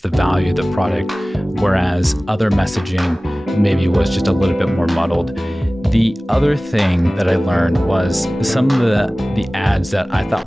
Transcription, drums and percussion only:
0.14 kick, closed hi-hat
0.62 closed hi-hat
1.10 clap, closed hi-hat
1.57 closed hi-hat
2.04 kick, closed hi-hat
2.51 kick, closed hi-hat
2.77 clap
2.99 clap, closed hi-hat
3.48 closed hi-hat
3.94 kick, closed hi-hat
4.42 closed hi-hat
4.90 clap, closed hi-hat
5.38 closed hi-hat
5.62 kick
5.84 kick, closed hi-hat
6.32 kick, closed hi-hat
6.80 clap, closed hi-hat
7.28 closed hi-hat
7.75 kick, closed hi-hat
8.24 closed hi-hat
8.71 clap, closed hi-hat
9.18 closed hi-hat
9.66 kick, closed hi-hat
10.13 kick, closed hi-hat
10.38 clap

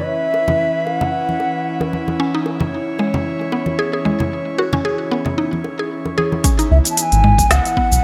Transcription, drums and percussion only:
0.34 high bongo
0.48 high conga, low conga
0.87 high bongo
1.01 low conga
1.29 high conga
1.40 high bongo
1.80 high bongo, high conga
1.93 high conga
2.08 high bongo, high conga
2.46 high bongo
2.60 high conga, low conga
2.99 high bongo
3.14 low conga
3.41 high bongo
3.52 high bongo
3.66 high bongo, high conga
4.06 high conga
4.20 low conga
4.59 high bongo
4.73 high conga, low conga
5.12 high bongo
5.26 low conga
5.53 high conga
5.64 high bongo
6.05 high bongo, high conga
6.18 high conga
6.32 high bongo, high conga
6.44 kick, closed hi-hat, shaker
6.59 closed hi-hat, shaker
6.85 closed hi-hat, shaker
6.97 closed hi-hat, shaker
7.12 closed hi-hat, shaker
7.24 mid tom
7.38 kick, closed hi-hat, shaker
7.51 snare, closed hi-hat, shaker
7.65 closed hi-hat, shaker
7.77 kick
7.92 shaker

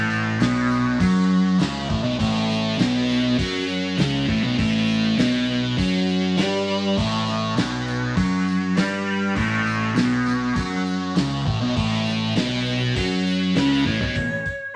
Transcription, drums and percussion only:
0.10 tambourine
0.40 snare, open hi-hat, tambourine
0.70 tambourine
1.00 kick, open hi-hat, tambourine
1.59 snare, open hi-hat, tambourine
1.90 kick
2.19 kick, open hi-hat, tambourine
2.49 snare, tambourine
2.79 snare, open hi-hat, tambourine
3.09 snare, tambourine
3.39 kick, open hi-hat, tambourine
3.69 tambourine
3.98 snare, open hi-hat, tambourine
4.29 kick
4.59 kick, open hi-hat
4.88 tambourine
5.18 snare, open hi-hat, tambourine
5.78 kick, open hi-hat, tambourine
6.08 tambourine
6.38 snare, open hi-hat, tambourine
6.98 kick, open hi-hat
7.27 snare, tambourine
7.57 snare, open hi-hat, tambourine
7.88 tambourine
8.17 kick, open hi-hat, tambourine
8.48 tambourine
8.77 snare, open hi-hat, tambourine
9.36 kick, open hi-hat
9.67 tambourine
9.96 snare, open hi-hat, tambourine
10.26 snare, tambourine
10.56 kick, open hi-hat, tambourine
10.86 tambourine
11.16 snare, open hi-hat, tambourine
11.47 kick
11.77 kick, open hi-hat, tambourine
12.06 snare, tambourine
12.36 snare, open hi-hat, tambourine
12.66 tambourine
12.96 kick, open hi-hat, tambourine
13.27 tambourine
13.56 snare, open hi-hat, tambourine
13.86 kick, tambourine
14.00 floor tom
14.15 kick, open hi-hat
14.46 kick, open hi-hat

